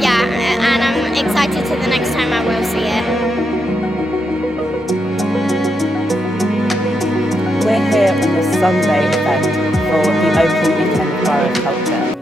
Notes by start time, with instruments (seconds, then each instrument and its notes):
Already playing: string quartet A#4
0.04 string quartet D#2 D#3 C#4 F#4, felt piano F#3, cello A#3, synth arpeggio sound F#5
0.20 synth arpeggio sound B4
0.34 felt piano A#3, synth arpeggio sound F#4
0.50 synth arpeggio sound F#4
0.65 felt piano B3
0.80 synth arpeggio sound F#5
0.95 felt piano D#4, synth arpeggio sound B4
1.10 synth arpeggio sound F#4
1.25 felt piano F#3, cello G#3, synth arpeggio sound F#4
1.56 cello F#3, felt piano A#3, synth arpeggio sound F#5
1.71 synth arpeggio sound B4
1.86 cello D#3, felt piano B3, synth arpeggio sound F#4
2.01 synth arpeggio sound F#4
2.17 felt piano D#4
2.31 synth arpeggio sound F#5
2.46 felt piano F#3, cello A#3, synth arpeggio sound B4
2.61 synth arpeggio sound F#4
2.76 felt piano A#3, synth arpeggio sound F#4
3.07 felt piano B3, synth arpeggio sound F#5
3.22 synth arpeggio sound B4
3.37 felt piano D#4, synth arpeggio sound F#4
3.53 synth arpeggio sound F#4
3.68 felt piano F#3, cello G#3
3.83 synth arpeggio sound F#5
3.98 cello F#3, felt piano D#4, synth arpeggio sound F#4
4.13 synth arpeggio sound F#4
4.28 felt piano D#4, synth arpeggio sound F#4
4.43 synth arpeggio sound B4
4.58 felt piano A#4, synth arpeggio sound D#5
4.74 synth arpeggio sound B4
4.88 string quartet G#2 D#3 B3 F#4 A#4, felt piano F#3, cello C#4, synth arpeggio sound F#4, riser, shaker
5.19 felt piano G#3, synth arpeggio sound F#5, shaker
5.35 synth arpeggio sound B4
5.49 felt piano B3, synth arpeggio sound F#4, shaker
5.64 synth arpeggio sound F#4, shaker
5.80 felt piano D#4, shaker
5.95 synth arpeggio sound F#5
6.10 felt piano F#3, cello B3, synth arpeggio sound B4, shaker
6.25 synth arpeggio sound F#4
6.40 felt piano G#3, synth arpeggio sound F#4, shaker
6.70 felt piano B3, synth arpeggio sound F#5, clap, shaker
6.85 synth arpeggio sound B4
7.01 felt piano D#4, synth arpeggio sound F#4, shaker
7.16 synth arpeggio sound F#4
7.31 felt piano F#3, cello C#4, shaker
7.46 synth arpeggio sound F#5
7.61 felt piano G#3, synth arpeggio sound B4, shaker
7.76 synth arpeggio sound F#4
7.92 felt piano B3, synth arpeggio sound F#4, shaker
8.07 shaker
8.22 felt piano D#4, synth arpeggio sound F#5, shaker
8.37 synth arpeggio sound B4
8.52 felt piano F#3, cello D#4, synth arpeggio sound F#4, shaker
8.67 synth arpeggio sound F#4
8.83 felt piano G#3, shaker
8.98 synth arpeggio sound F#5
9.13 felt piano B3, synth arpeggio sound B4, clap, shaker
9.28 synth arpeggio sound F#4
9.43 felt piano D#4, synth arpeggio sound F#4, shaker
9.73 felt piano F#3, cello D#4, synth arpeggio sound F#5, kick, shaker
9.89 synth arpeggio sound B4
10.04 felt piano G#3, synth arpeggio sound F#4, shaker
10.19 synth arpeggio sound F#4
10.34 felt piano B3, kick, shaker
10.49 synth arpeggio sound F#5, shaker
10.65 felt piano D#4, synth arpeggio sound B4, shaker
10.80 synth arpeggio sound F#4
10.95 felt piano F#3, cello B3, synth arpeggio sound F#4, kick, shaker
11.25 felt piano G#3, synth arpeggio sound F#5, shaker
11.40 synth arpeggio sound B4
11.55 felt piano B3, synth arpeggio sound F#4, kick, clap, shaker
11.71 synth arpeggio sound F#4
11.86 felt piano D#4, shaker
12.01 synth arpeggio sound F#5